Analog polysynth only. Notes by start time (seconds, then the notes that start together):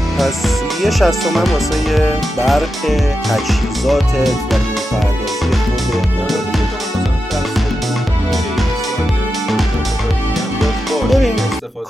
Already playing: G3 A3 D4 F#4
0.83 G3 A3 D4 F#4
1.96 G3 B3 C#4 E4
2.87 G3 B3 C#4 E4
3.99 A3 C#4 D4 F#4
4.90 A3 C#4 D4 F#4
6.04 C#4 E4 F#4
6.94 A3 C#4 E4 F#4
8.07 G3 A3 D4 F#4
8.97 G3 A3 D4 F#4
10.10 G3 B3 C#4 E4
11.00 G3 B3 C#4 E4